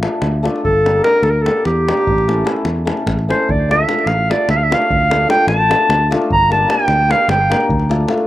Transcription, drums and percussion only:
0, 0, Header, 1, 2, 480
1, 0, Start_track
1, 0, Key_signature, -1, "minor"
1, 0, Tempo, 407056
1, 758, Time_signature, 7, 3, 24, 8
1, 4594, Tempo, 400802
1, 9828, End_track
2, 0, Start_track
2, 0, Title_t, "Davul"
2, 32, Note_on_c, 9, 37, 78
2, 150, Note_off_c, 9, 37, 0
2, 256, Note_on_c, 9, 37, 69
2, 374, Note_off_c, 9, 37, 0
2, 536, Note_on_c, 9, 37, 62
2, 654, Note_off_c, 9, 37, 0
2, 657, Note_on_c, 9, 37, 29
2, 763, Note_on_c, 9, 43, 64
2, 775, Note_off_c, 9, 37, 0
2, 881, Note_off_c, 9, 43, 0
2, 1016, Note_on_c, 9, 37, 61
2, 1134, Note_off_c, 9, 37, 0
2, 1230, Note_on_c, 9, 37, 69
2, 1335, Note_off_c, 9, 37, 0
2, 1335, Note_on_c, 9, 37, 20
2, 1452, Note_off_c, 9, 37, 0
2, 1452, Note_on_c, 9, 37, 55
2, 1570, Note_off_c, 9, 37, 0
2, 1724, Note_on_c, 9, 37, 70
2, 1842, Note_off_c, 9, 37, 0
2, 1950, Note_on_c, 9, 37, 60
2, 2068, Note_off_c, 9, 37, 0
2, 2223, Note_on_c, 9, 37, 75
2, 2327, Note_off_c, 9, 37, 0
2, 2327, Note_on_c, 9, 37, 26
2, 2442, Note_on_c, 9, 43, 80
2, 2445, Note_off_c, 9, 37, 0
2, 2560, Note_off_c, 9, 43, 0
2, 2573, Note_on_c, 9, 37, 28
2, 2691, Note_off_c, 9, 37, 0
2, 2699, Note_on_c, 9, 37, 60
2, 2817, Note_off_c, 9, 37, 0
2, 2910, Note_on_c, 9, 37, 74
2, 3024, Note_off_c, 9, 37, 0
2, 3024, Note_on_c, 9, 37, 24
2, 3125, Note_off_c, 9, 37, 0
2, 3125, Note_on_c, 9, 37, 64
2, 3243, Note_off_c, 9, 37, 0
2, 3388, Note_on_c, 9, 37, 74
2, 3504, Note_off_c, 9, 37, 0
2, 3504, Note_on_c, 9, 37, 27
2, 3622, Note_off_c, 9, 37, 0
2, 3622, Note_on_c, 9, 37, 70
2, 3622, Note_on_c, 9, 43, 64
2, 3740, Note_off_c, 9, 37, 0
2, 3740, Note_off_c, 9, 43, 0
2, 3759, Note_on_c, 9, 37, 29
2, 3877, Note_off_c, 9, 37, 0
2, 3897, Note_on_c, 9, 37, 68
2, 4015, Note_off_c, 9, 37, 0
2, 4118, Note_on_c, 9, 43, 78
2, 4236, Note_off_c, 9, 43, 0
2, 4375, Note_on_c, 9, 37, 66
2, 4493, Note_off_c, 9, 37, 0
2, 4583, Note_on_c, 9, 37, 75
2, 4703, Note_off_c, 9, 37, 0
2, 4703, Note_on_c, 9, 37, 30
2, 4805, Note_off_c, 9, 37, 0
2, 4805, Note_on_c, 9, 37, 64
2, 4925, Note_off_c, 9, 37, 0
2, 5089, Note_on_c, 9, 37, 76
2, 5209, Note_off_c, 9, 37, 0
2, 5303, Note_on_c, 9, 37, 67
2, 5422, Note_off_c, 9, 37, 0
2, 5583, Note_on_c, 9, 37, 87
2, 5697, Note_off_c, 9, 37, 0
2, 5697, Note_on_c, 9, 37, 33
2, 5801, Note_on_c, 9, 43, 81
2, 5816, Note_off_c, 9, 37, 0
2, 5921, Note_off_c, 9, 43, 0
2, 6052, Note_on_c, 9, 37, 88
2, 6172, Note_off_c, 9, 37, 0
2, 6274, Note_on_c, 9, 37, 77
2, 6378, Note_off_c, 9, 37, 0
2, 6378, Note_on_c, 9, 37, 25
2, 6492, Note_off_c, 9, 37, 0
2, 6492, Note_on_c, 9, 37, 69
2, 6612, Note_off_c, 9, 37, 0
2, 6765, Note_on_c, 9, 37, 81
2, 6885, Note_off_c, 9, 37, 0
2, 6993, Note_on_c, 9, 37, 81
2, 7113, Note_off_c, 9, 37, 0
2, 7260, Note_on_c, 9, 37, 74
2, 7374, Note_off_c, 9, 37, 0
2, 7374, Note_on_c, 9, 37, 28
2, 7491, Note_on_c, 9, 43, 75
2, 7494, Note_off_c, 9, 37, 0
2, 7610, Note_off_c, 9, 43, 0
2, 7733, Note_on_c, 9, 37, 61
2, 7853, Note_off_c, 9, 37, 0
2, 7951, Note_on_c, 9, 37, 68
2, 8067, Note_off_c, 9, 37, 0
2, 8067, Note_on_c, 9, 37, 22
2, 8167, Note_off_c, 9, 37, 0
2, 8167, Note_on_c, 9, 37, 67
2, 8287, Note_off_c, 9, 37, 0
2, 8439, Note_on_c, 9, 37, 73
2, 8559, Note_off_c, 9, 37, 0
2, 8660, Note_on_c, 9, 37, 79
2, 8780, Note_off_c, 9, 37, 0
2, 8929, Note_on_c, 9, 37, 85
2, 9035, Note_off_c, 9, 37, 0
2, 9035, Note_on_c, 9, 37, 28
2, 9140, Note_on_c, 9, 43, 66
2, 9155, Note_off_c, 9, 37, 0
2, 9260, Note_off_c, 9, 43, 0
2, 9264, Note_on_c, 9, 37, 26
2, 9384, Note_off_c, 9, 37, 0
2, 9400, Note_on_c, 9, 37, 60
2, 9515, Note_off_c, 9, 37, 0
2, 9515, Note_on_c, 9, 37, 17
2, 9611, Note_off_c, 9, 37, 0
2, 9611, Note_on_c, 9, 37, 70
2, 9720, Note_off_c, 9, 37, 0
2, 9720, Note_on_c, 9, 37, 25
2, 9828, Note_off_c, 9, 37, 0
2, 9828, End_track
0, 0, End_of_file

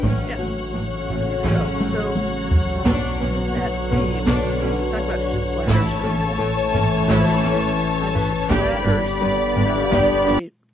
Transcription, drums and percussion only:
0, 0, Header, 1, 2, 480
1, 0, Start_track
1, 0, Key_signature, 2, "minor"
1, 0, Tempo, 705882
1, 24, Time_signature, 4, 2, 24, 8
1, 7067, End_track
2, 0, Start_track
2, 0, Title_t, "Taiko and cinematic ensemble drums"
2, 21, Note_on_c, 9, 41, 91
2, 89, Note_off_c, 9, 41, 0
2, 743, Note_on_c, 9, 45, 51
2, 811, Note_off_c, 9, 45, 0
2, 981, Note_on_c, 9, 41, 87
2, 1049, Note_off_c, 9, 41, 0
2, 1225, Note_on_c, 9, 48, 87
2, 1293, Note_off_c, 9, 48, 0
2, 1465, Note_on_c, 9, 48, 100
2, 1533, Note_off_c, 9, 48, 0
2, 1706, Note_on_c, 9, 43, 90
2, 1774, Note_off_c, 9, 43, 0
2, 1946, Note_on_c, 9, 41, 103
2, 2014, Note_off_c, 9, 41, 0
2, 2666, Note_on_c, 9, 45, 53
2, 2734, Note_off_c, 9, 45, 0
2, 2906, Note_on_c, 9, 41, 90
2, 2974, Note_off_c, 9, 41, 0
2, 3625, Note_on_c, 9, 45, 53
2, 3693, Note_off_c, 9, 45, 0
2, 3864, Note_on_c, 9, 41, 94
2, 3932, Note_off_c, 9, 41, 0
2, 4586, Note_on_c, 9, 45, 63
2, 4654, Note_off_c, 9, 45, 0
2, 4826, Note_on_c, 9, 41, 84
2, 4894, Note_off_c, 9, 41, 0
2, 5546, Note_on_c, 9, 45, 59
2, 5614, Note_off_c, 9, 45, 0
2, 5783, Note_on_c, 9, 41, 107
2, 5851, Note_off_c, 9, 41, 0
2, 6503, Note_on_c, 9, 45, 64
2, 6571, Note_off_c, 9, 45, 0
2, 6741, Note_on_c, 9, 41, 85
2, 6809, Note_off_c, 9, 41, 0
2, 7067, End_track
0, 0, End_of_file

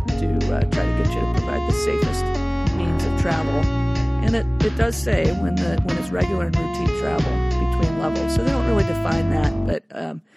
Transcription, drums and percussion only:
0, 0, Header, 1, 2, 480
1, 0, Start_track
1, 0, Tempo, 645161
1, 65, Time_signature, 4, 2, 24, 8
1, 7237, End_track
2, 0, Start_track
2, 0, Title_t, "Drums"
2, 62, Note_on_c, 9, 42, 92
2, 63, Note_on_c, 9, 36, 95
2, 137, Note_off_c, 9, 42, 0
2, 138, Note_off_c, 9, 36, 0
2, 304, Note_on_c, 9, 42, 76
2, 378, Note_off_c, 9, 42, 0
2, 458, Note_on_c, 9, 36, 87
2, 533, Note_off_c, 9, 36, 0
2, 539, Note_on_c, 9, 38, 111
2, 542, Note_on_c, 9, 42, 92
2, 613, Note_off_c, 9, 38, 0
2, 616, Note_off_c, 9, 42, 0
2, 781, Note_on_c, 9, 36, 73
2, 781, Note_on_c, 9, 42, 61
2, 855, Note_off_c, 9, 36, 0
2, 855, Note_off_c, 9, 42, 0
2, 1020, Note_on_c, 9, 42, 77
2, 1024, Note_on_c, 9, 36, 92
2, 1095, Note_off_c, 9, 42, 0
2, 1098, Note_off_c, 9, 36, 0
2, 1262, Note_on_c, 9, 36, 90
2, 1265, Note_on_c, 9, 42, 68
2, 1337, Note_off_c, 9, 36, 0
2, 1340, Note_off_c, 9, 42, 0
2, 1503, Note_on_c, 9, 42, 77
2, 1505, Note_on_c, 9, 38, 99
2, 1578, Note_off_c, 9, 42, 0
2, 1579, Note_off_c, 9, 38, 0
2, 1744, Note_on_c, 9, 42, 51
2, 1819, Note_off_c, 9, 42, 0
2, 1984, Note_on_c, 9, 42, 83
2, 1985, Note_on_c, 9, 36, 98
2, 2059, Note_off_c, 9, 36, 0
2, 2059, Note_off_c, 9, 42, 0
2, 2228, Note_on_c, 9, 42, 76
2, 2303, Note_off_c, 9, 42, 0
2, 2381, Note_on_c, 9, 36, 84
2, 2455, Note_off_c, 9, 36, 0
2, 2461, Note_on_c, 9, 38, 109
2, 2464, Note_on_c, 9, 42, 87
2, 2535, Note_off_c, 9, 38, 0
2, 2538, Note_off_c, 9, 42, 0
2, 2701, Note_on_c, 9, 36, 71
2, 2703, Note_on_c, 9, 42, 65
2, 2776, Note_off_c, 9, 36, 0
2, 2777, Note_off_c, 9, 42, 0
2, 2941, Note_on_c, 9, 42, 74
2, 3016, Note_off_c, 9, 42, 0
2, 3182, Note_on_c, 9, 36, 85
2, 3185, Note_on_c, 9, 42, 63
2, 3256, Note_off_c, 9, 36, 0
2, 3259, Note_off_c, 9, 42, 0
2, 3424, Note_on_c, 9, 42, 76
2, 3426, Note_on_c, 9, 38, 101
2, 3499, Note_off_c, 9, 42, 0
2, 3500, Note_off_c, 9, 38, 0
2, 3577, Note_on_c, 9, 36, 88
2, 3652, Note_off_c, 9, 36, 0
2, 3664, Note_on_c, 9, 42, 50
2, 3739, Note_off_c, 9, 42, 0
2, 3813, Note_on_c, 9, 36, 86
2, 3887, Note_off_c, 9, 36, 0
2, 3904, Note_on_c, 9, 36, 100
2, 3904, Note_on_c, 9, 42, 84
2, 3978, Note_off_c, 9, 42, 0
2, 3979, Note_off_c, 9, 36, 0
2, 4146, Note_on_c, 9, 42, 77
2, 4220, Note_off_c, 9, 42, 0
2, 4300, Note_on_c, 9, 36, 85
2, 4374, Note_off_c, 9, 36, 0
2, 4379, Note_on_c, 9, 38, 105
2, 4382, Note_on_c, 9, 42, 87
2, 4454, Note_off_c, 9, 38, 0
2, 4457, Note_off_c, 9, 42, 0
2, 4621, Note_on_c, 9, 36, 72
2, 4622, Note_on_c, 9, 42, 63
2, 4695, Note_off_c, 9, 36, 0
2, 4696, Note_off_c, 9, 42, 0
2, 4861, Note_on_c, 9, 42, 74
2, 4864, Note_on_c, 9, 36, 91
2, 4936, Note_off_c, 9, 42, 0
2, 4938, Note_off_c, 9, 36, 0
2, 5019, Note_on_c, 9, 42, 45
2, 5093, Note_off_c, 9, 42, 0
2, 5103, Note_on_c, 9, 36, 87
2, 5108, Note_on_c, 9, 42, 71
2, 5177, Note_off_c, 9, 36, 0
2, 5183, Note_off_c, 9, 42, 0
2, 5346, Note_on_c, 9, 42, 77
2, 5348, Note_on_c, 9, 38, 96
2, 5420, Note_off_c, 9, 42, 0
2, 5422, Note_off_c, 9, 38, 0
2, 5586, Note_on_c, 9, 42, 51
2, 5660, Note_off_c, 9, 42, 0
2, 5824, Note_on_c, 9, 36, 98
2, 5825, Note_on_c, 9, 42, 87
2, 5899, Note_off_c, 9, 36, 0
2, 5899, Note_off_c, 9, 42, 0
2, 6067, Note_on_c, 9, 42, 77
2, 6142, Note_off_c, 9, 42, 0
2, 6219, Note_on_c, 9, 36, 86
2, 6294, Note_off_c, 9, 36, 0
2, 6300, Note_on_c, 9, 38, 113
2, 6303, Note_on_c, 9, 42, 93
2, 6374, Note_off_c, 9, 38, 0
2, 6377, Note_off_c, 9, 42, 0
2, 6540, Note_on_c, 9, 36, 75
2, 6541, Note_on_c, 9, 42, 65
2, 6615, Note_off_c, 9, 36, 0
2, 6616, Note_off_c, 9, 42, 0
2, 6782, Note_on_c, 9, 42, 77
2, 6856, Note_off_c, 9, 42, 0
2, 7022, Note_on_c, 9, 36, 93
2, 7026, Note_on_c, 9, 42, 68
2, 7096, Note_off_c, 9, 36, 0
2, 7100, Note_off_c, 9, 42, 0
2, 7237, End_track
0, 0, End_of_file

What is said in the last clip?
to uh, try to get you to provide the safest means of travel, and it, it does say when the when it's regular and routine travel between levels. So they don't really define that, but um,